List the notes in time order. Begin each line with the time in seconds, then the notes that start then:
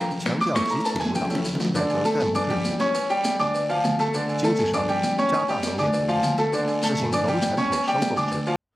Already playing: A#1
0.11 high bongo, high conga, low conga, maracas
0.25 A1, high bongo, low bongo, high conga, high timbale, low timbale, short guiro, maracas
0.40 D6, high conga, high timbale, short guiro, maracas
0.55 A3 C#4 E4 C#6, high bongo, high conga, high timbale, long guiro, maracas
0.66 high conga
0.70 A#5, maracas
0.85 A5, high bongo, high timbale, short guiro, maracas
0.96 low conga
1.00 E2 G#5, high bongo, high timbale, short guiro, maracas
1.05 high conga
1.15 G5, high bongo, low conga, low timbale, long guiro, maracas
1.25 low conga
1.30 A3 C#4 E4, low bongo, low timbale, maracas
1.35 low conga
1.45 D2, low bongo, short guiro, maracas
1.55 low conga
1.60 low bongo, low timbale, short guiro, maracas
1.65 low conga
1.75 D3 D4 D5, cowbell, low agogo, long guiro, maracas
1.90 cowbell, high conga, low agogo, maracas
2.05 A3 A4 A5, cowbell, high conga, low timbale, short guiro, maracas
2.20 G1, high conga, low agogo, short guiro, maracas
2.35 D4 D5 D6, cowbell, high conga, low conga, low agogo, long guiro, maracas
2.50 G3 G4 G5, cowbell, high conga, low conga, low agogo, maracas
2.65 A1, cowbell, high conga, low timbale, short guiro, maracas
2.79 C#4 C#5 C#6, cowbell, high conga, low agogo, short guiro, maracas
2.95 cowbell, high conga, low agogo, long guiro, maracas
3.10 G3 G4 G5, high conga, maracas
3.24 cowbell, high conga, low timbale, low agogo, short guiro, maracas
3.39 D2 D4 D5 D6, high conga, low agogo, short guiro, maracas
3.54 cowbell, high conga, long guiro, maracas
3.69 F3 F4 F5, high conga, low agogo, maracas
3.84 D2, cowbell, high conga, low timbale, low agogo, short guiro, maracas
3.99 A3 A4 A5, cowbell, high conga, short guiro, maracas
4.14 D3 D4 D5, cowbell, high conga, low agogo, long guiro, maracas
4.29 cowbell, high conga, low agogo, maracas
4.44 A3 A4 A5, cowbell, high conga, low timbale, short guiro, maracas
4.59 G1, high conga, low agogo, short guiro, maracas
4.73 D4 D5 D6, cowbell, high conga, low conga, low agogo, long guiro, maracas
4.88 G3 G4 G5, cowbell, high conga, low conga, low agogo, maracas
5.03 A1, cowbell, high conga, low timbale, short guiro, maracas
5.18 C#4 C#5 C#6, cowbell, high conga, low agogo, short guiro, maracas
5.33 cowbell, high conga, high timbale, low agogo, long guiro, maracas
5.48 G3 G4 G5, high conga, maracas
5.63 cowbell, high conga, low agogo, short guiro, maracas
5.78 D2 D4 D5 D6, high conga, low timbale, low agogo, short guiro, maracas
5.93 cowbell, high conga, low timbale, long guiro, maracas
6.08 F3 F4 F5, high conga, low timbale, low agogo, maracas
6.23 D2, cowbell, high conga, low agogo, short guiro, maracas
6.38 A3 A4 A5, cowbell, high conga, low timbale, short guiro, maracas
6.53 D3 D4 D5, cowbell, high conga, low agogo, long guiro, maracas
6.68 cowbell, high conga, low agogo, maracas
6.82 A3 A4 A5, cowbell, high conga, low timbale, short guiro, maracas
6.97 G1, high conga, low agogo, short guiro, maracas
7.12 D4 D5 D6, cowbell, high conga, low conga, low agogo, long guiro, maracas
7.27 G3 G4 G5, cowbell, high conga, low agogo, maracas
7.42 A1, cowbell, high conga, low timbale, short guiro, maracas
7.57 C#4 C#5 C#6, cowbell, high conga, low agogo, short guiro, maracas
7.72 cowbell, high conga, low agogo, long guiro, maracas
7.87 G3 G4 G5, high conga, maracas
8.01 cowbell, high conga, low timbale, low agogo, short guiro, maracas
8.16 D2 D4 D5 D6, high conga, low agogo, short guiro, maracas
8.31 cowbell, high conga, long guiro, maracas
8.46 F3 F4 F5, high conga, low agogo, maracas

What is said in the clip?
强调集体领导，改革干部制度；经济上，加大农业投入，实行农产品收购制，